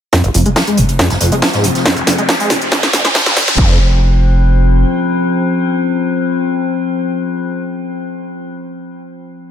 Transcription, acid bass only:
0.13 0.22 F2 loud
0.24 0.30 F1 medium
0.35 0.44 F2 medium
0.46 0.49 G#3 medium
0.56 0.62 F3 medium
0.67 0.79 G#3 medium
0.77 0.84 F2 medium
0.99 1.09 F2 loud
1.10 1.16 F1 loud
1.21 1.30 F2 medium
1.32 1.36 G#3 medium
1.42 1.49 F3 medium
1.54 1.65 G#2 medium
1.64 1.70 F2 medium
1.86 1.95 F2 loud
1.97 2.02 F1 loud
2.07 2.16 F2 medium
2.18 2.22 G#3 medium
2.29 2.35 F3 medium
2.40 2.52 G#3 medium
2.50 2.57 F2 medium
2.72 2.81 F2 loud
2.83 2.89 F1 loud
2.93 3.03 F2 medium
3.05 3.08 G#3 medium
3.15 3.21 F3 medium
3.26 3.38 G#2 medium
3.36 3.43 F2 medium
3.58 3.78 F2 medium

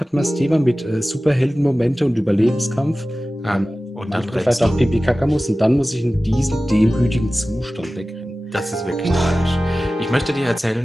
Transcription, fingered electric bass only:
4.66 5.35 F1 medium
5.40 muted fingered electric bass stroke soft
5.77 muted fingered electric bass stroke soft
6.14 6.83 G#1 medium
6.87 7.57 A#1 medium
7.62 muted fingered electric bass stroke soft
9.10 9.80 F1 loud
9.84 muted fingered electric bass stroke medium
10.21 muted fingered electric bass stroke soft

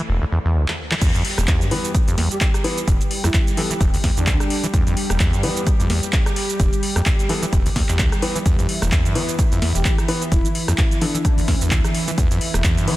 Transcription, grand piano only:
1.71 1.89 E3 medium
1.71 1.89 B3 medium
1.71 1.89 B4 medium
2.64 2.76 E3 loud
2.64 2.76 B3 medium
2.64 2.76 B4 loud
3.57 3.69 E3 medium
3.57 3.69 B3 medium
3.57 3.69 A4 medium
5.43 5.61 E3 medium
5.43 5.61 B3 medium
5.43 5.61 B4 medium
7.29 7.41 E3 medium
7.29 7.41 B3 medium
7.29 7.41 A4 medium
8.22 8.34 E3 loud
8.22 8.35 B3 medium
8.22 8.34 B4 loud
9.15 9.33 E3 medium
9.15 9.33 B3 medium
9.15 9.33 B4 medium
10.08 10.21 E3 loud
10.08 10.21 B3 medium
10.08 10.21 B4 loud
11.02 11.14 E3 medium
11.02 11.14 B3 medium
11.02 11.14 A4 medium
12.88 12.96 E3 medium
12.88 12.96 B3 medium
12.88 12.96 B4 medium

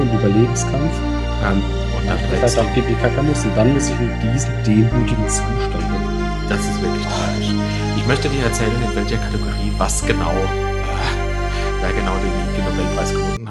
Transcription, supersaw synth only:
0.00 0.12 G4 loud
0.13 0.45 G4 loud
0.44 0.77 F4 loud
0.77 2.00 D4 medium
2.36 2.65 G4 loud
2.67 3.00 G4 loud
3.00 3.32 F4 loud
3.31 4.55 D4 loud
4.91 5.24 D#4 loud
5.23 5.89 G4 loud
5.87 6.17 F4 medium
6.19 6.33 F4 loud
6.51 6.84 G4 loud
6.83 7.27 F4 loud
7.46 7.79 D#4 loud
7.78 8.11 G#4 loud
8.10 8.24 G4 loud
8.42 9.66 F4 loud
10.02 10.31 D4 loud
10.34 10.99 G4 loud
10.97 11.28 F4 loud
11.29 11.62 F4 loud
11.61 11.94 G4 loud
11.93 12.38 F4 loud
12.57 12.90 D4 loud
12.89 13.37 G4 loud

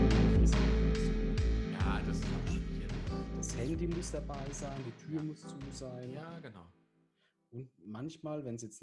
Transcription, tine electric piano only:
0.00 1.75 E3 medium
0.00 1.75 G3 medium
0.00 1.76 C4 medium
0.00 1.77 G4 medium
1.79 3.02 E3 medium
1.79 3.03 G3 medium
1.79 3.03 C4 medium
1.79 3.04 G4 medium
3.06 5.13 E3 medium
3.06 5.14 G3 medium
3.06 5.15 C4 medium
3.06 5.15 G4 loud
5.42 5.98 E3 medium
5.42 5.98 G3 medium
5.42 5.99 C4 medium
5.42 5.99 G4 medium
6.03 6.41 E3 medium
6.03 6.41 G3 medium
6.03 6.41 C4 medium
6.03 6.42 E4 medium

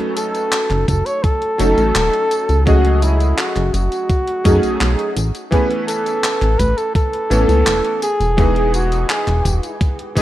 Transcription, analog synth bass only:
0.70 0.85 F#1 loud
0.88 1.03 F#1 medium
1.60 1.75 F#1 medium
1.77 1.92 A1 loud
1.96 2.10 D#1 medium
2.49 3.34 C#2 loud
3.56 3.71 F#1 loud
3.74 3.89 F#1 medium
4.45 4.60 F#2 medium
4.63 4.77 B1 soft
4.81 4.96 B1 medium
5.16 5.32 A1 medium
6.42 6.57 A1 loud
6.59 6.75 A1 medium
7.31 7.46 A1 medium
7.49 7.64 C#2 loud
7.66 7.82 E1 medium
8.20 9.05 E1 loud
9.27 9.42 E1 loud
9.45 9.60 E1 medium
10.17 10.21 E2 medium

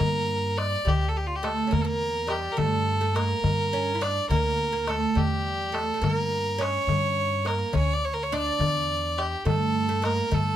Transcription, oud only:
0.00 0.84 A#3 medium
0.85 1.04 G3 medium
1.43 1.69 A3 medium
1.67 1.83 A#3 medium
1.67 1.71 C#4 medium
1.85 2.27 A#3 medium
2.27 2.56 G3 medium
2.57 3.00 A3 medium
3.01 3.15 A3 medium
3.16 3.74 A#3 medium
3.73 3.94 C#4 medium
3.95 4.01 E4 medium
4.01 4.31 D4 medium
4.31 4.70 A#3 medium
4.73 4.86 A#3 medium
4.87 5.15 A3 medium
5.15 5.72 G3 medium
5.72 5.93 A3 medium
5.94 6.01 A3 medium
6.02 6.61 A#3 medium
6.59 7.47 C#4 medium
7.45 7.74 A#3 medium
7.73 7.93 C#4 medium
8.32 9.42 D4 medium
9.45 9.88 A3 medium
9.89 10.02 A3 medium
10.02 10.29 A#3 medium
10.31 10.55 A3 medium

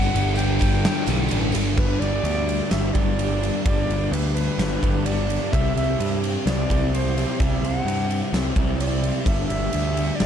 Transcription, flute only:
0.00 0.39 F#5 loud
0.37 1.54 G5 medium
1.76 2.01 B4 medium
1.99 2.72 D5 loud
2.70 2.95 E5 loud
2.93 3.64 D5 loud
3.64 4.14 D5 loud
4.12 4.33 B4 medium
4.34 5.07 B4 medium
5.06 5.53 D5 medium
5.52 5.76 E5 medium
5.76 6.16 E5 medium
6.46 6.96 D5 medium
6.95 7.41 C5 medium
7.40 7.66 E5 medium
7.65 8.34 F#5 loud
8.78 9.26 D5 medium
9.25 9.46 E5 medium
9.47 10.17 E5 medium
10.15 10.26 D5 medium

